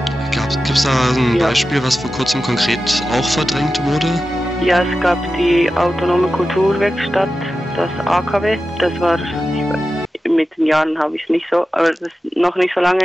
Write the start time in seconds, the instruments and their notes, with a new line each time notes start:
Already playing: grand piano C#2 A3 C#4 F#4, double bass section C#2, cello section C#3, harp C#3 C#4 F#4 A4, viola section A3 E4, french horn section A3, clarinet A3, violin section C#4 A5, oboe C#4, flute section F#5
0.17 grand piano C#3, viola section F#3, french horn section F#3, violin section A5
0.64 french horn section A3, viola section A3, grand piano A3
1.11 grand piano C#4, violin section F#5
1.58 cello section F#3, violin section F#4, oboe F#4, grand piano F#4
1.81 cello section A3, oboe A4, violin section A4
1.87 harp B2
1.91 harp D4
1.96 harp F#4 B4
2.04 grand piano B1, double bass section B1, cello section G#3, viola section B3 D4, french horn section B3, clarinet D4, oboe G#4, violin section G#4 F#5, flute section F#5
2.49 grand piano B3
2.93 grand piano D4, french horn section E4
3.39 cello section A3, grand piano F#4, violin section A4, oboe A4
3.63 cello section G#3, oboe G#4, violin section G#4
3.86 grand piano F#2, cello section F#3, french horn section D4, viola section D4 F#4, oboe F#4, violin section F#4 F#5
4.32 grand piano B3, viola section D4
4.78 grand piano D4, viola section F#4, violin section B5
5.23 cello section E3, oboe E4, violin section E4, grand piano F#4
5.46 cello section D3, oboe D4, violin section D4
5.51 harp E3
5.56 harp B3
5.61 harp E4
5.65 violin section E4, oboe E4, harp G#4
5.70 double bass section E2, grand piano E2, cello section E3, clarinet B3, french horn section C#4, viola section C#4 G#4, violin section G#5, flute section G#5
6.17 viola section B3, grand piano B3
6.62 cello section C#3, viola section A3, french horn section B3, oboe C#4, violin section C#4, grand piano E4
7.07 french horn section G#3, viola section G#3, grand piano G#4
7.51 grand piano B2, french horn section G#3, viola section B3 G#4, violin section G#5
7.96 viola section A3, french horn section B3, grand piano B3
8.41 viola section G#3 E4, french horn section C#4, grand piano E4, violin section G#5
8.86 grand piano G#4
9.14 harp D3
9.19 harp F#3
9.23 harp F#4
9.28 grand piano D2, clarinet A3, cello section A3, harp A4, violin section A4, flute section F#5
9.32 double bass section D2, viola section A3 F#4, french horn section D4, oboe A4, violin section F#5
9.55 viola section F#3 A4, violin section A5
9.77 grand piano F#3, viola section A3 F#4, french horn section F#4, violin section F#5
10.02 viola section F#3 A4, violin section A5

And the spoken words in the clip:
Gibt es da ein ja. Beispiel, was vor kurzem konkret auch verdrängt wurde? Ja, es gab die Autonome Kulturwerkstatt, das AKW. Das war, mit den Jahren habe ich es nicht so, aber das ist noch nicht so lange